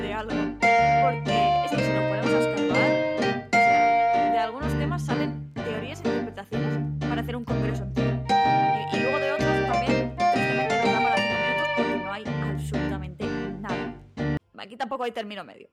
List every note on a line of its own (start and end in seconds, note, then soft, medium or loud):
0.00 0.58 G1 medium
0.30 0.42 D3 medium
0.30 0.42 F3 medium
0.30 0.42 A#3 medium
0.30 0.42 D4 medium
0.30 0.42 G4 loud
0.62 1.07 A#4 medium
0.62 1.07 F5 loud
0.77 1.54 D2 medium
0.77 1.00 D3 medium
0.77 1.00 F3 medium
0.77 1.00 A#3 medium
0.77 1.01 D4 medium
0.77 1.00 G4 medium
1.25 1.38 D3 medium
1.25 1.38 F3 medium
1.25 1.38 A#3 medium
1.25 1.38 D4 medium
1.25 1.67 F4 medium
1.25 1.38 G4 medium
1.25 1.72 D5 medium
1.71 2.50 C2 medium
1.71 1.96 C3 medium
1.71 1.96 G3 medium
1.71 1.96 A#3 medium
1.71 1.75 D4 medium
1.71 1.96 D#4 medium
1.71 1.96 G4 medium
1.71 1.75 B4 medium
1.77 2.20 D#4 medium
1.77 2.25 C5 medium
2.22 2.34 C3 medium
2.22 2.34 G3 medium
2.22 2.34 A#3 medium
2.22 2.34 D#4 medium
2.22 2.53 D#4 medium
2.22 2.34 G4 medium
2.26 2.56 A#4 medium
2.57 2.70 D4 medium
2.57 2.72 A#4 medium
2.69 3.46 G1 medium
2.69 2.92 C3 medium
2.69 2.92 G3 medium
2.69 2.92 A#3 medium
2.69 2.92 D#4 medium
2.69 3.16 D#4 medium
2.69 2.92 G4 medium
2.74 3.17 C5 medium
3.17 3.29 C3 medium
3.17 3.29 G3 medium
3.17 3.29 A#3 medium
3.17 3.29 D#4 medium
3.17 3.29 G4 medium
3.22 3.35 G4 medium
3.22 3.30 D#5 loud
3.53 4.43 A#4 medium
3.53 4.43 F5 loud
3.65 4.42 G1 medium
3.65 3.88 D3 medium
3.65 3.88 F3 medium
3.65 3.88 A#3 medium
3.65 3.89 D4 medium
3.65 3.89 G4 medium
4.13 4.25 D3 medium
4.13 4.25 F3 medium
4.13 4.25 A#3 medium
4.13 4.25 D4 medium
4.13 4.25 G4 medium
4.60 5.37 D2 medium
4.60 4.84 D3 medium
4.60 4.84 F3 medium
4.60 4.84 A#3 medium
4.60 4.84 D4 medium
4.60 4.84 G4 medium
5.09 5.21 D3 medium
5.09 5.21 F3 medium
5.09 5.21 A#3 medium
5.09 5.21 D4 medium
5.09 5.21 G4 medium
5.56 6.33 G1 medium
5.56 5.79 D3 medium
5.56 5.80 F3 medium
5.56 5.79 A#3 medium
5.56 5.79 D4 medium
5.56 5.80 G4 medium
6.04 6.16 D3 medium
6.04 6.17 F3 medium
6.04 6.16 A#3 medium
6.04 6.17 D4 medium
6.04 6.16 G4 medium
6.52 7.29 D2 medium
6.52 6.75 D3 medium
6.52 6.75 F3 medium
6.52 6.75 A#3 medium
6.52 6.75 D4 medium
6.52 6.75 G4 medium
7.01 7.12 D3 medium
7.01 7.13 F3 medium
7.01 7.13 A#3 medium
7.01 7.13 D4 medium
7.01 7.13 G4 medium
7.48 8.24 C2 medium
7.48 7.71 C3 medium
7.48 7.71 G3 medium
7.48 7.71 A#3 medium
7.48 7.71 D#4 medium
7.48 7.72 G4 medium
7.96 8.08 C3 medium
7.96 8.08 G3 medium
7.96 8.08 A#3 medium
7.96 8.08 D#4 medium
7.96 8.08 G4 medium
8.27 8.72 A#4 medium
8.27 8.73 G5 loud
8.43 9.20 G1 medium
8.43 8.66 C3 medium
8.43 8.66 G3 medium
8.43 8.67 A#3 medium
8.43 8.67 D#4 medium
8.43 8.67 G4 medium
8.90 9.03 C3 medium
8.90 9.04 G3 medium
8.90 9.04 A#3 medium
8.90 9.04 D#4 medium
8.90 9.35 G4 medium
8.90 9.04 G4 medium
8.90 9.40 D#5 medium
9.39 10.16 C2 medium
9.39 9.61 C3 medium
9.39 9.61 G3 medium
9.39 9.62 A#3 medium
9.39 9.62 D#4 medium
9.39 9.68 G4 medium
9.39 9.62 G4 medium
9.39 9.72 D5 medium
9.70 9.78 F4 medium
9.70 9.78 D5 medium
9.86 9.99 C3 medium
9.86 9.99 G3 medium
9.86 9.99 A#3 medium
9.86 9.99 D#4 medium
9.86 10.02 D#4 medium
9.86 9.99 G4 medium
9.86 9.98 C5 medium
10.18 10.34 F4 medium
10.18 10.35 D5 medium
10.33 11.11 G1 medium
10.33 10.57 C3 medium
10.33 10.57 G3 medium
10.33 10.57 A#3 medium
10.33 10.57 D#4 medium
10.33 10.57 G4 medium
10.33 10.64 G4 medium
10.33 10.65 D#5 medium
10.66 10.80 A4 medium
10.66 10.85 F5 medium
10.81 10.95 C3 medium
10.81 10.94 G3 medium
10.81 10.95 A#3 medium
10.81 10.95 D#4 medium
10.81 10.95 G4 medium
10.81 11.11 A#4 medium
10.85 11.14 G5 medium
11.13 12.06 D5 medium
11.13 12.07 A#5 loud
11.29 12.06 G1 medium
11.29 11.53 D3 medium
11.29 11.53 F3 medium
11.29 11.53 A#3 medium
11.29 11.53 D4 medium
11.29 11.53 G4 medium
11.77 11.90 D3 medium
11.77 11.90 F3 medium
11.77 11.90 A#3 medium
11.77 11.90 D4 medium
11.77 11.90 G4 medium
12.25 13.02 D2 medium
12.25 12.48 D3 medium
12.25 12.48 F3 medium
12.25 12.49 A#3 medium
12.25 12.49 D4 medium
12.25 12.49 G4 medium
12.74 12.86 D3 medium
12.74 12.86 F3 medium
12.74 12.86 A#3 medium
12.74 12.86 D4 medium
12.74 12.86 G4 medium
13.21 13.98 G1 medium
13.21 13.44 D3 medium
13.21 13.44 F3 medium
13.21 13.44 A#3 medium
13.21 13.44 D4 medium
13.21 13.45 G4 medium
13.69 13.81 D3 medium
13.69 13.81 F3 medium
13.69 13.82 A#3 medium
13.69 13.82 D4 medium
13.69 13.82 G4 medium
14.17 14.37 D2 medium
14.17 14.37 D3 medium
14.17 14.37 F3 medium
14.17 14.37 A#3 medium
14.17 14.37 D4 medium
14.17 14.37 G4 medium